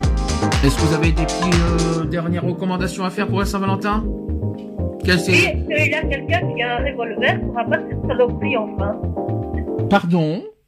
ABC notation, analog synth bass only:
X:1
M:4/4
L:1/16
Q:"Swing 16ths" 1/4=120
K:Fdor
V:1 name="Analog synth bass" clef=bass
A,,, z E,, A,, z2 F,, z4 F,,, F,,, z3 | C,, z G,, C, z2 C,, z3 B,, B,,, z B,, z A,,, | A,,, z E,, A,, z2 F,, z F,, z =A,, E,, E,, z A,, z | C,, z G,, C, z2 C,, z3 B,, B,,, z B,, z A,,, |
A,,, z E,, A,, z2 F,, z F,, z =A,, E,, E,, z A,, z |]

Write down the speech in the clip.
Est-ce que vous avez des petits euh, dernières recommandations à faire pour la Saint-Valentin? C'est? Est-ce qu'il y a quelqu'un qui a un revolver pour abattre cette saloperie enfin. Pardon?